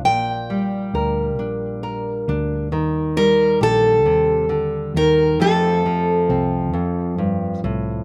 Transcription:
<<
  \new Staff \with { instrumentName = "Steel-string acoustic guitar" } { \time 6/8 \key f \mixolydian \tempo 4. = 45 g''4. r4. | r8 bes'8 a'4 r8 bes'8 | a'2 r4 | }
  \new Staff \with { instrumentName = "Nylon-string guitar" } { \clef bass \time 6/8 \key f \mixolydian << { r4 bes'8 d'8 bes'8 d'8 | r4 g'2 | <f a c' g'>4 c'2 | } \\ { bes,8 g2~ g8 | ees8 g4 c8 d8 ees8 | f,8 f4 f,8 g,8 a,8 | } >> }
  \new Staff \with { instrumentName = "Fretless electric bass" } { \clef bass \time 6/8 \key f \mixolydian bes,,4 d,8 bes,,4 d,8 | ees,4 bes,,8 ees,4 ees,8 | f,4 c,8 f,4 c,8 | }
>>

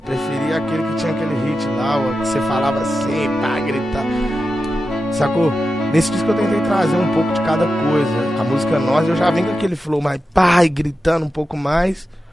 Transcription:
<<
  \new Staff \with { instrumentName = "Violin" } { \time 4/4 \key b \dorian \tempo 4 = 100 a'4 cis''4 b'4 a'8 cis''8~ | cis''4 b'4 a'4 a'4 | cis''2 cis''8 b'8 a'4 | cis''2 cis''8 b'8 a'8 r8 | }
  \new Staff \with { instrumentName = "Violin" } { \time 4/4 \key b \dorian fis'8 e'4. e'2 | fis'8 d'8 e'8 fis'8 fis'2 | e'8 gis'8 fis'8 e'8 e'4 fis'8 e'8 | cis'8 fis'4. e'4 e'8 r8 | }
  \new Staff \with { instrumentName = "Viola" } { \time 4/4 \key b \dorian cis'4 e'8 d'8 cis'8 cis'8 e'4~ | e'4 d'4 cis'8 b8 d'4 | cis'2 cis'2 | e'4 d'8 cis'4. cis'8 r8 | }
  \new Staff \with { instrumentName = "Cello" } { \clef bass \time 4/4 \key b \dorian a,1~ | a,1 | a,1~ | a,2.~ a,8 r8 | }
>>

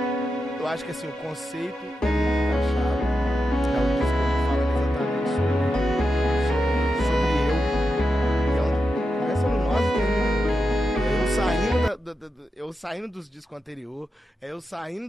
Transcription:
<<
  \new Staff \with { instrumentName = "Cello" } { \time 4/4 \key cis \dorian \tempo 4 = 121 r1 | dis'4 cis'4 b4 cis'4 | e'4. r2 fis'8 | gis'4 ais'4 b'4 gis'4 |
e'4. r2 b'8 | ais'4 gis'4 fis'4 gis'8 b'8 | }
  \new Staff \with { instrumentName = "String section" } { \time 4/4 \key cis \dorian <cis' b' cis''>1 | <cis e b>1~ | <cis e b>1~ | <cis e b>1~ |
<cis e b>1 | <b, gis dis'>1 | }
  \new Staff \with { instrumentName = "Upright piano" } { \time 4/4 \key cis \dorian r1 | gis8 b8 cis'8 b8 gis8 b8 cis'8 b8 | gis8 b8 cis'8 b8 gis8 b8 cis'8 b8 | gis8 b8 cis'8 b8 gis8 b8 cis'8 b8 |
gis8 b8 cis'8 b8 gis8 b8 cis'8 b8 | gis8 b8 dis'8 b8 gis8 b8 dis'8 b8 | }
  \new Staff \with { instrumentName = "Analog synth bass" } { \clef bass \time 4/4 \key cis \dorian r1 | cis,4.~ cis,16 r16 b,,4~ b,,16 r16 gis,,16 r16 | cis,4.~ cis,16 r4 fis,8 r16 gis,,16 r16 | cis,4.~ cis,16 r16 b,,4~ b,,16 r16 gis,,16 r16 |
cis,4.~ cis,16 r4 fis,16 gis,,8 e,16 r16 | gis,,4.~ gis,,16 r16 fis,,4~ fis,,16 r16 dis,16 r16 | }
>>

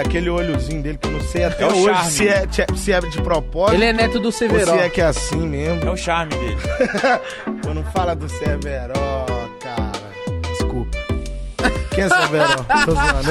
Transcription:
<<
  \new Staff \with { instrumentName = "Violin section" } { \time 4/4 \key a \dorian \tempo 4 = 91 r8 d''16 r8. c''16 r16 d''16 r16 c''16 r4 r16 | r8 b'16 r8. a'16 r16 b'16 r16 a'16 r8 b'16 r16 b'16 | r8 d''16 r8. c''16 r16 d''16 r16 c''16 r4 r16 | r8 b'16 r8. a'16 r16 b'16 r16 a'16 r8 b'16 r16 b'16 |
r8 d''16 r8. c''16 r16 d''16 r16 c''16 r4 r16 | }
  \new Staff \with { instrumentName = "Synth pluck" } { \time 4/4 \key a \dorian <a c' e' g'>8. <a c' e' g'>8. <a c' e' g'>8 r4 r16 <a c' e' g'>16 r8 | <g b d' fis'>8. <g b d' fis'>16 r8 <g b d' fis'>16 r16 <g b d' fis'>16 r8 <g b d' fis'>16 r4 | <a c' d' fis'>8. <a c' d' fis'>8. <a c' d' fis'>8 r4 r16 <a c' d' fis'>16 r8 | <g b e' g'>8. <g b e' g'>16 r8 <g b e' g'>16 r16 <g b e' g'>16 r8 <g b e' g'>16 r4 |
<a c' e' g'>8. <a c' e' g'>8. <a c' e' g'>8 r4 r16 <a c' e' g'>16 r8 | }
  \new Staff \with { instrumentName = "808-style bass" } { \clef bass \time 4/4 \key a \dorian a,,8. fis,,8. g,,8 r4. a,,8 | g,,8. e,,8. fis,,8 r4. g,,8 | d,8. b,,8. c,8 r4. d,8 | e,8. c,8. d,8 r4. e,8 |
a,,8. fis,,8. g,,8 r4. a,,8 | }
  \new DrumStaff \with { instrumentName = "Drums" } \drummode { \time 4/4 <hh bd>8 hh16 bd16 hh8 <hh sn>16 bd16 <hh bd>8 <hh sn>16 ss16 hh8 hh8 | <hh bd>8 hh16 bd16 hh8 <hh bd sn>8 <hh bd>8 hh16 <bd ss>16 <hh sn>8 hh16 sn16 | <hh bd>8 hh16 bd16 hh8 <hh sn>16 bd16 <hh bd>8 <hh sn>16 ss16 hh8 hh8 | <hh bd>8 hh16 bd16 hh8 <hh bd sn>8 <hh bd>8 hh16 <bd ss>16 <hh sn>8 hh16 sn16 |
<hh bd>8 hh16 bd16 hh8 <hh sn>16 bd16 <hh bd>8 <hh sn>16 ss16 hh8 hh8 | }
>>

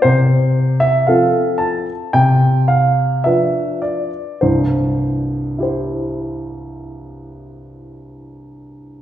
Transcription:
<<
  \new Staff \with { instrumentName = "Grand piano" } { \time 4/4 \key c \major \tempo 4 = 104 << { c''4. e''8 f''4 a''4 | g''4 f''4 e''4 d''4 | c''1~ | c''1 | } \\ { r1 | r1 | r2 <e' g' c''>2~ | <e' g' c''>1 | } >> }
  \new Staff \with { instrumentName = "Grand piano" } { \clef bass \time 4/4 \key c \major c2 <f c' a'>2 | c2 <f d' b'>2 | <c, g,>1~ | <c, g,>1 | }
>>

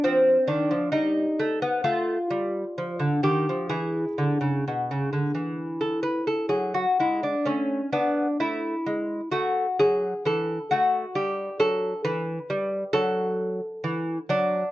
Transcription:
<<
  \new Staff \with { instrumentName = "Lute" } { \time 4/4 \key e \mixolydian \tempo 4 = 66 << { c'8 d'8 ees'4 f'4. g'8 | gis'2~ gis'16 a'16 b'16 a'16 gis'16 fis'16 e'16 d'16 | cis'8 d'8 e'4 fis'8 gis'8 a'8 fis'8 | g'8 a'8 b'4 a'4. d'8 | } \\ { r1 | e'1 | r1 | r1 | } >> }
  \new Staff \with { instrumentName = "Lute" } { \clef bass \time 4/4 \key e \mixolydian f8 ees16 f16 g8 a16 b16 a8 g8 f16 d16 ees16 f16 | e8 d16 cis16 b,16 cis16 d16 e4~ e16 fis8 gis8 | a8 b8 a8 gis8 a8 fis8 e8 a8 | g8 fis8 e8 g8 fis4 e8 fis8 | }
>>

